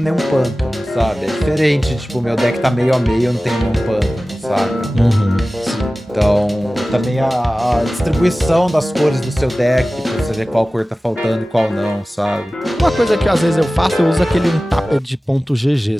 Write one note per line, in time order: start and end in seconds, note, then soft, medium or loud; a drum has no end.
0.03 0.17 D#3 loud
0.03 high conga medium
0.18 0.43 C#3 loud
0.18 0.28 F4 medium
0.18 0.29 G4 medium
0.18 0.29 C#5 medium
0.18 snare loud
0.18 closed hi-hat medium
0.18 muted conga soft
0.31 0.45 F4 medium
0.31 0.45 G4 medium
0.31 0.45 C#5 medium
0.31 high conga medium
0.44 closed hi-hat medium
0.44 low conga medium
0.59 0.71 C3 medium
0.59 kick loud
0.72 0.82 F4 medium
0.72 0.83 G4 medium
0.72 0.83 C#5 medium
0.72 snare soft
0.72 closed hi-hat medium
0.72 muted conga soft
0.86 1.00 F4 medium
0.86 1.00 G4 medium
0.86 0.99 D#5 medium
0.86 muted conga soft
1.00 1.06 C#3 medium
1.00 kick medium
1.00 open hi-hat medium
1.00 high conga medium
1.15 1.27 C#3 medium
1.27 1.41 F4 medium
1.27 1.41 G4 medium
1.27 1.41 C#5 medium
1.27 snare medium
1.27 closed hi-hat medium
1.27 muted conga soft
1.41 1.54 D#3 medium
1.41 kick loud
1.41 high conga medium
1.57 closed hi-hat medium
1.68 1.81 D2 medium
1.68 high conga medium
1.81 1.94 D#2 medium
1.81 kick loud
1.81 closed hi-hat loud
1.81 low conga medium
1.96 snare soft
1.96 muted conga soft
2.09 2.15 D#3 soft
2.09 closed hi-hat medium
2.09 high conga medium
2.23 2.36 D#3 medium
2.23 high conga medium
2.37 2.61 D#2 medium
2.37 2.46 G3 medium
2.37 2.47 F4 medium
2.37 2.46 F4 loud
2.37 2.47 G4 medium
2.37 2.46 A#4 loud
2.37 2.48 D#5 medium
2.37 snare loud
2.37 closed hi-hat loud
2.37 muted conga soft
2.51 2.65 F4 medium
2.51 2.64 G4 medium
2.51 2.64 C#5 medium
2.51 muted conga soft
2.51 high conga medium
2.64 closed hi-hat medium
2.64 low conga medium
2.78 2.91 G2 medium
2.78 2.87 G3 medium
2.78 2.87 F4 medium
2.78 2.87 A#4 medium
2.93 3.05 F4 medium
2.93 3.05 G4 medium
2.93 3.06 C#5 medium
2.93 snare soft
2.93 closed hi-hat medium
3.05 3.15 G3 medium
3.05 3.14 F4 medium
3.05 3.15 A#4 loud
3.05 kick medium
3.05 muted conga soft
3.19 3.25 F2 soft
3.19 open hi-hat medium
3.19 high conga medium
3.35 3.46 F2 medium
3.46 3.64 G3 medium
3.46 3.64 F4 medium
3.46 3.64 A#4 loud
3.46 snare loud
3.46 closed hi-hat medium
3.46 muted conga soft
3.60 3.73 G2 medium
3.60 kick medium
3.60 muted conga soft
3.60 high conga medium
3.74 3.86 C2 medium
3.74 3.87 F4 medium
3.74 3.88 G4 loud
3.74 3.88 C#5 loud
3.74 kick loud
3.74 closed hi-hat medium
3.87 4.00 B1 medium
3.87 high conga medium
4.02 4.14 C2 medium
4.02 kick loud
4.02 closed hi-hat medium
4.02 low conga medium
4.16 snare soft
4.29 4.35 C3 soft
4.29 closed hi-hat medium
4.29 high conga medium
4.43 4.55 C3 loud
4.43 high conga medium
4.56 4.81 A#2 medium
4.56 4.67 A#3 medium
4.56 4.67 E4 medium
4.56 4.67 A4 medium
4.56 snare loud
4.56 closed hi-hat medium
4.56 muted conga soft
4.71 4.84 A#3 medium
4.71 4.83 E4 medium
4.71 4.83 A4 medium
4.71 muted conga soft
4.71 high conga medium
4.83 closed hi-hat medium
4.83 low conga medium
4.98 5.10 G2 medium
4.98 kick medium
5.11 5.22 A#3 medium
5.11 5.22 E4 medium
5.11 5.22 A4 medium
5.11 snare soft
5.11 closed hi-hat medium
5.26 5.39 A#3 medium
5.26 5.39 E4 medium
5.26 5.39 A#4 medium
5.26 muted conga soft
5.39 5.45 A#2 soft
5.39 kick loud
5.39 open hi-hat medium
5.39 high conga medium
5.54 5.65 A#2 medium
5.67 5.87 A#3 medium
5.67 5.87 E4 medium
5.67 5.87 A4 medium
5.67 snare loud
5.67 closed hi-hat medium
5.67 muted conga soft
5.80 5.92 C3 loud
5.80 kick medium
5.80 muted conga soft
5.80 high conga medium
5.95 closed hi-hat medium
6.07 6.20 B1 medium
6.07 high conga medium
6.21 6.34 C2 loud
6.21 kick loud
6.21 closed hi-hat loud
6.21 muted conga soft
6.21 low conga medium
6.35 snare soft
6.35 muted conga soft
6.49 6.56 C3 soft
6.49 closed hi-hat medium
6.49 high conga medium
6.63 6.79 C3 medium
6.63 high conga medium
6.75 7.01 C2 medium
6.75 6.86 A#3 medium
6.75 6.86 E4 medium
6.75 6.86 A#4 medium
6.75 snare loud
6.75 closed hi-hat medium
6.75 muted conga soft
6.90 7.03 A#3 medium
6.90 7.03 E4 medium
6.90 7.03 A4 medium
6.90 muted conga soft
6.90 high conga medium
7.03 closed hi-hat medium
7.03 low conga medium
7.19 7.30 E2 medium
7.30 closed hi-hat medium
7.30 muted conga soft
7.44 kick medium
7.44 muted conga soft
7.58 7.65 D#2 soft
7.58 open hi-hat medium
7.58 high conga medium
7.72 7.84 D#2 medium
7.72 7.93 A#3 medium
7.72 7.93 E4 medium
7.72 7.92 A4 medium
7.72 kick medium
7.86 snare medium
7.86 closed hi-hat medium
7.99 8.12 E2 loud
7.99 kick medium
7.99 muted conga soft
7.99 high conga medium
8.13 8.25 C#2 medium
8.13 8.27 A#3 medium
8.13 8.27 E4 medium
8.13 8.27 A4 loud
8.13 kick loud
8.13 closed hi-hat medium
8.25 8.39 D2 medium
8.25 high conga medium
8.40 8.53 D#2 loud
8.40 kick loud
8.40 closed hi-hat loud
8.40 low conga medium
8.53 snare soft
8.53 muted conga soft
8.67 8.74 D#3 soft
8.67 closed hi-hat medium
8.67 high conga medium
8.81 8.94 D#3 medium
8.81 high conga medium
8.95 9.19 C#3 medium
8.95 9.06 F4 medium
8.95 9.06 G4 medium
8.95 9.06 C#5 medium
8.95 snare loud
8.95 closed hi-hat medium
8.95 muted conga soft
9.09 9.23 F4 medium
9.09 9.23 G4 medium
9.09 9.22 C#5 medium
9.09 muted conga soft
9.09 high conga medium
9.22 closed hi-hat medium
9.22 low conga medium
9.37 9.49 C3 medium
9.37 kick medium
9.50 9.61 F4 medium
9.50 9.61 G4 medium
9.50 9.61 C#5 medium
9.50 snare soft
9.50 closed hi-hat medium
9.50 muted conga soft
9.64 9.85 F4 medium
9.64 9.85 G4 medium
9.64 9.85 D#5 medium
9.64 muted conga soft
9.77 9.84 C#3 soft
9.77 kick medium
9.77 open hi-hat medium
9.77 high conga medium
9.92 10.04 C#3 medium
10.05 10.19 F4 medium
10.05 10.19 G4 medium
10.05 10.19 C#5 medium
10.05 snare loud
10.05 closed hi-hat medium
10.18 10.31 D#3 medium
10.18 kick medium
10.18 high conga medium
10.33 closed hi-hat medium
10.45 10.59 D2 medium
10.45 high conga medium
11.15 11.25 G3 medium
11.15 11.26 F4 medium
11.15 11.24 F4 loud
11.15 11.26 G4 medium
11.15 11.25 A#4 medium
11.15 11.26 D#5 medium
11.29 11.42 F4 medium
11.29 11.42 G4 medium
11.29 11.42 C#5 medium
11.56 11.65 G3 medium
11.56 11.65 F4 medium
11.56 11.65 A#4 medium
11.70 11.83 F4 medium
11.70 11.83 G4 medium
11.70 11.84 C#5 medium
11.83 11.92 G3 medium
11.83 11.92 F4 medium
11.83 11.92 A#4 medium
12.23 12.42 G3 medium
12.23 12.42 F4 medium
12.23 12.42 A#4 loud
12.53 12.73 F4 medium
12.53 12.73 G4 medium
12.53 12.73 C#5 medium
12.66 snare medium
12.80 13.16 F2 loud
12.80 13.38 C5 loud
12.80 kick loud
12.80 crash loud
12.80 low conga medium
12.93 13.01 A3 medium
12.93 13.01 G4 medium
12.93 13.02 C5 medium
12.93 snare soft
12.93 muted conga soft
13.07 13.21 D#4 medium
13.07 13.21 A4 medium
13.07 13.21 D5 medium
13.07 closed hi-hat medium
13.07 high conga medium
13.20 13.33 C3 loud
13.20 13.59 D#3 medium
13.20 13.59 D4 medium
13.20 13.59 A4 medium
13.20 kick medium
13.20 high conga medium
13.35 13.41 F3 medium
13.35 13.90 A4 loud
13.35 snare loud
13.35 closed hi-hat medium
13.35 muted conga soft
13.49 13.61 F3 medium
13.49 muted conga soft
13.49 high conga loud
13.62 closed hi-hat medium
13.62 low conga medium
13.76 13.88 F2 medium
13.76 kick medium
13.89 14.15 G2 loud
13.89 13.98 A3 medium
13.89 13.98 G4 medium
13.89 14.48 A4 loud
13.89 13.98 C5 loud
13.89 closed hi-hat medium
13.89 muted conga soft
14.03 14.17 D#4 medium
14.03 14.17 A4 medium
14.03 14.16 D5 medium
14.03 muted conga soft
14.16 14.38 D#3 loud
14.16 14.39 D4 loud
14.16 14.39 A4 loud
14.16 kick loud
14.16 open hi-hat medium
14.16 high conga medium
14.31 14.43 A2 medium
14.31 14.41 D#4 medium
14.31 14.41 A4 medium
14.31 14.41 D5 medium
14.31 kick medium
14.44 14.73 G4 medium
14.44 snare loud
14.44 closed hi-hat medium
14.44 muted conga soft
14.58 high conga medium
14.72 14.84 G2 loud
14.72 14.88 G4 medium
14.72 kick loud
14.72 closed hi-hat medium
14.85 14.98 A2 medium
14.85 14.99 A#4 medium
14.85 high conga medium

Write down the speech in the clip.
nenhum pântano, sabe? É diferente, tipo, meu deck tá meio a meio, eu não tenho nenhum pântano, saca? Uhum, sim. Então, também a, a, distribuição das cores do seu deck, pra você ver qual cor tá faltando e qual não, sabe? Uma coisa que às vezes eu faço, eu uso aquele um tapper de ponto GG,